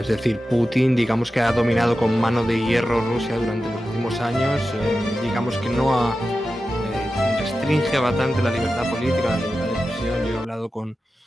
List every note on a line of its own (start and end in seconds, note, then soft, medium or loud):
0.01 0.47 C2 medium
0.01 0.47 C3 medium
0.01 0.46 C3 soft
0.01 1.24 G3 medium
0.01 1.25 E4 soft
0.01 1.23 C5 medium
0.01 1.21 C5 medium
0.50 0.96 D2 medium
0.50 0.96 D3 soft
0.50 0.95 D3 soft
0.50 0.86 E4 soft
0.50 0.86 G4 soft
0.98 1.44 A#1 medium
0.98 1.43 A#2 soft
0.98 1.44 A#2 soft
0.98 1.34 E4 soft
0.98 1.34 G4 soft
1.42 2.84 A3 soft
1.42 2.85 C4 medium
1.42 2.85 F4 medium
1.42 1.54 D6 medium
1.46 1.56 F1 medium
1.46 1.69 F2 medium
1.46 1.55 F2 medium
1.46 1.59 C4 medium
1.46 1.54 D5 loud
1.46 1.73 D5 loud
1.58 1.71 A3 medium
1.70 1.79 F1 medium
1.70 1.93 F2 medium
1.70 1.79 F2 medium
1.70 1.84 C4 medium
1.70 1.85 C5 medium
1.70 1.77 C5 medium
1.70 1.75 C6 medium
1.84 1.96 A3 medium
1.84 1.96 A#4 medium
1.84 1.95 A#5 medium
1.95 2.03 F1 medium
1.95 2.03 F2 medium
1.95 2.17 F2 medium
1.95 2.07 C4 medium
1.95 2.21 A4 medium
1.95 2.19 A4 medium
1.95 2.19 A5 medium
2.08 2.20 A3 medium
2.18 2.27 F1 medium
2.18 2.40 F2 medium
2.18 2.27 F2 medium
2.18 2.31 C4 medium
2.18 2.30 C5 medium
2.18 2.32 C5 medium
2.18 2.31 C6 loud
2.31 2.43 A3 medium
2.31 2.43 A#4 medium
2.31 2.43 A#5 medium
2.41 2.51 F1 medium
2.41 2.64 F2 medium
2.41 2.50 F2 medium
2.41 2.54 C4 medium
2.41 2.66 A4 medium
2.41 2.67 A4 medium
2.41 2.66 A5 loud
2.55 2.67 A3 medium
2.66 2.75 F1 medium
2.66 2.88 F2 medium
2.66 2.74 F2 medium
2.66 2.79 C4 medium
2.66 2.80 C5 medium
2.66 2.79 C5 medium
2.66 2.79 C6 medium
2.78 2.90 A3 medium
2.78 2.92 A#4 medium
2.78 2.91 A#4 medium
2.78 2.91 A#5 medium
2.86 4.26 C4 medium
2.86 4.27 F4 medium
2.90 2.99 A1 medium
2.90 2.98 A2 medium
2.90 3.12 A2 medium
2.90 3.02 A3 medium
2.90 3.14 A4 loud
2.90 3.15 A4 medium
2.90 3.14 A5 medium
3.03 3.14 F3 medium
3.14 3.23 A1 medium
3.14 3.22 A2 medium
3.14 3.36 A2 medium
3.14 3.27 A3 medium
3.14 3.38 G4 medium
3.14 3.38 G5 medium
3.26 3.38 F3 medium
3.38 3.46 A1 medium
3.38 3.46 A2 medium
3.38 3.59 A2 medium
3.38 3.49 A3 medium
3.38 3.63 F4 medium
3.38 3.47 F4 medium
3.38 3.46 F5 loud
3.51 3.62 F3 medium
3.61 3.70 A1 medium
3.61 3.83 A2 medium
3.61 3.69 A2 medium
3.61 3.73 A3 medium
3.61 3.73 E4 medium
3.61 3.74 E4 medium
3.61 3.74 E5 medium
3.74 3.86 F3 medium
3.74 3.79 F4 medium
3.74 3.86 F5 medium
3.85 3.93 A1 medium
3.85 3.93 A2 medium
3.85 4.07 A2 medium
3.85 3.97 A3 medium
3.85 3.91 G4 medium
3.85 4.09 G4 medium
3.85 4.09 G5 medium
3.98 4.09 F3 medium
4.08 4.16 A1 medium
4.08 4.17 A2 medium
4.08 4.31 A2 medium
4.08 4.21 A3 medium
4.08 4.33 F4 medium
4.08 4.16 F4 medium
4.08 4.33 F5 medium
4.21 4.33 F3 medium
4.29 4.40 G1 medium
4.29 5.68 A#3 medium
4.29 4.44 A#3 medium
4.29 5.69 D4 medium
4.29 5.70 G4 medium
4.33 4.41 G2 medium
4.33 4.55 G2 medium
4.33 4.56 E5 loud
4.33 4.58 E5 loud
4.33 4.57 E6 medium
4.45 4.56 G3 medium
4.56 4.64 G1 medium
4.56 4.64 G2 medium
4.56 4.78 G2 medium
4.56 4.68 A#3 medium
4.56 4.61 D5 medium
4.56 4.70 D5 medium
4.56 4.68 D6 medium
4.68 4.80 G3 medium
4.68 4.81 C5 medium
4.68 4.73 C5 medium
4.68 4.80 C6 medium
4.80 4.88 G1 medium
4.80 4.88 G2 medium
4.80 5.02 G2 medium
4.80 4.92 A#3 medium
4.80 5.03 A#4 medium
4.80 5.03 A#4 loud
4.80 5.03 A#5 loud
4.91 5.03 G3 medium
5.01 5.11 G1 medium
5.01 5.12 G2 medium
5.01 5.15 A#3 medium
5.01 5.08 D5 medium
5.01 5.09 D5 medium
5.01 5.14 D6 loud
5.06 5.26 G2 medium
5.14 5.27 G3 medium
5.14 5.19 C5 medium
5.14 5.27 C5 medium
5.14 5.27 C6 loud
5.25 5.35 G1 medium
5.25 5.49 G2 medium
5.25 5.36 G2 medium
5.25 5.38 A#3 medium
5.25 5.34 A#4 medium
5.25 5.33 A#4 loud
5.25 5.50 A#5 loud
5.38 5.50 G3 medium
5.49 5.58 G1 medium
5.49 5.72 G2 medium
5.49 5.59 G2 medium
5.49 5.63 A#3 medium
5.49 5.62 D5 medium
5.49 5.61 D6 loud
5.62 5.74 G3 medium
5.62 5.74 C5 medium
5.62 5.74 C6 loud
5.70 5.81 A#1 medium
5.70 5.95 A#2 medium
5.70 7.10 A#3 medium
5.70 5.85 A#3 medium
5.70 7.10 D4 medium
5.70 7.11 G4 medium
5.70 5.97 A#5 loud
5.74 5.82 A#2 medium
5.74 5.97 A#4 loud
5.74 5.80 A#4 loud
5.86 5.98 G3 medium
5.96 6.05 A#1 medium
5.96 6.06 A#2 medium
5.96 6.19 A#2 medium
5.96 6.10 A#3 medium
5.96 6.21 A4 medium
5.96 6.23 A4 medium
5.96 6.20 A5 loud
6.11 6.22 G3 medium
6.20 6.28 A#1 medium
6.20 6.29 A#2 medium
6.20 6.43 A#2 medium
6.20 6.33 A#3 medium
6.20 6.45 G4 loud
6.20 6.44 G4 medium
6.20 6.28 G5 loud
6.33 6.45 G3 medium
6.45 6.53 A#1 medium
6.45 6.66 A#2 medium
6.45 6.53 A#2 medium
6.45 6.58 A#3 medium
6.45 6.57 F4 medium
6.45 6.50 F4 medium
6.45 6.56 F5 medium
6.57 6.69 G3 medium
6.57 6.69 G4 medium
6.57 6.69 G5 medium
6.67 6.76 A#1 medium
6.67 6.89 A#2 medium
6.67 6.76 A#2 medium
6.67 6.80 A#3 medium
6.67 6.76 A4 loud
6.67 6.92 A4 loud
6.67 6.91 A5 loud
6.81 6.92 G3 medium
6.92 7.00 A#1 medium
6.92 7.00 A#2 medium
6.92 7.13 A#2 medium
6.92 7.04 A#3 medium
6.92 7.16 G4 loud
6.92 7.00 G4 medium
6.92 7.15 G5 loud
7.04 7.16 G3 medium
7.11 7.22 G2 medium
7.11 8.51 A#3 medium
7.11 8.51 C4 medium
7.11 8.52 G4 medium
7.11 7.39 E6 loud
7.15 7.23 G1 medium
7.15 7.37 G2 medium
7.15 7.27 C4 medium
7.15 7.42 E5 loud
7.15 7.40 E5 loud
7.28 7.40 A#3 medium
7.38 7.47 G1 medium
7.38 7.47 G2 medium
7.38 7.60 G2 medium
7.38 7.51 C4 medium
7.38 7.51 D5 loud
7.38 7.52 D5 medium
7.38 7.50 D6 loud
7.50 7.64 A#3 medium
7.50 7.63 C5 medium
7.50 7.66 C5 medium
7.50 7.62 C6 medium
7.62 7.71 G1 medium
7.62 7.84 G2 medium
7.62 7.70 G2 medium
7.62 7.74 C4 medium
7.62 7.86 A#4 loud
7.62 7.89 A#4 medium
7.62 7.86 A#5 loud
7.75 7.86 A#3 medium
7.85 7.95 G1 medium
7.85 8.07 G2 medium
7.85 7.93 G2 medium
7.85 7.99 C4 medium
7.85 7.98 D5 loud
7.85 8.01 D5 loud
7.85 7.97 D6 loud
7.98 8.10 A#3 medium
7.98 8.03 C5 medium
7.98 8.13 C5 medium
7.98 8.10 C6 medium
8.09 8.18 G1 medium
8.09 8.17 G2 medium
8.09 8.31 G2 medium
8.09 8.22 C4 medium
8.09 8.33 A#4 loud
8.09 8.34 A#4 loud
8.09 8.33 A#5 loud
8.22 8.34 A#3 medium
8.32 8.42 G1 medium
8.32 8.54 G2 medium
8.32 8.41 G2 medium
8.32 8.46 C4 medium
8.32 8.45 C5 loud
8.32 8.45 C6 loud
8.45 8.58 A#3 medium
8.45 8.59 D5 loud
8.45 8.58 D5 medium
8.45 8.57 D6 loud
8.52 8.64 F2 medium
8.52 9.93 A3 medium
8.52 9.94 C4 medium
8.52 9.94 A4 medium
8.57 8.65 F1 medium
8.57 8.78 F2 medium
8.57 8.69 C4 medium
8.57 8.84 F5 loud
8.57 8.81 F5 loud
8.57 8.81 F6 loud
8.69 8.81 A3 medium
8.79 8.90 F1 medium
8.79 8.87 F2 medium
8.79 9.02 F2 medium
8.79 8.93 C4 medium
8.79 8.93 E5 medium
8.79 8.93 E5 loud
8.79 8.92 E6 loud
8.93 9.05 A3 medium
8.93 8.98 D5 medium
8.93 9.05 D5 medium
8.93 8.98 D6 medium
9.03 9.13 F1 medium
9.03 9.11 F2 medium
9.03 9.26 F2 medium
9.03 9.16 C4 medium
9.03 9.28 C5 loud
9.03 9.28 C5 medium
9.03 9.27 C6 loud
9.18 9.29 A3 medium
9.27 9.37 F1 medium
9.27 9.35 F2 medium
9.27 9.49 F2 medium
9.27 9.41 C4 medium
9.27 9.40 E5 loud
9.27 9.35 E5 loud
9.27 9.40 E6 loud
9.40 9.52 A3 medium
9.40 9.51 D5 medium
9.40 9.46 D5 medium
9.40 9.53 D6 medium
9.51 9.61 F1 medium
9.51 9.73 F2 medium
9.51 9.59 F2 medium
9.51 9.64 C4 medium
9.51 9.60 C5 medium
9.51 9.76 C5 loud
9.51 9.76 C6 loud
9.65 9.76 A3 medium
9.75 9.84 F1 medium
9.75 9.83 F2 medium
9.75 9.97 F2 medium
9.75 9.88 C4 medium
9.75 9.80 E5 loud
9.75 9.82 E5 medium
9.75 9.88 E6 loud
9.88 10.00 A3 medium
9.88 9.99 D5 medium
9.88 10.00 D5 medium
9.88 10.00 D6 medium
9.95 10.06 A#2 medium
9.95 10.43 A#3 medium
9.95 10.44 D4 medium
9.95 10.45 F4 medium
9.95 10.23 C5 loud
9.99 10.08 A#1 medium
9.99 10.21 A#2 medium
9.99 10.11 F4 medium
9.99 10.25 C5 loud
9.99 10.24 C6 medium
10.12 10.24 D4 medium
10.22 10.31 A#1 medium
10.22 10.30 A#2 medium
10.22 10.45 A#2 medium
10.22 10.36 F4 medium
10.22 10.35 A#4 medium
10.22 10.37 A#4 medium
10.22 10.35 A#5 medium
10.34 10.45 D4 medium
10.34 10.45 A4 medium
10.34 10.45 A5 medium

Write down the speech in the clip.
Es decir, Putin, digamos que ha dominado con mano de hierro Rusia durante los últimos años. Em, digamos que no ha eh, restringe bastante la libertad política, la libertad de expresión. Yo he hablado con,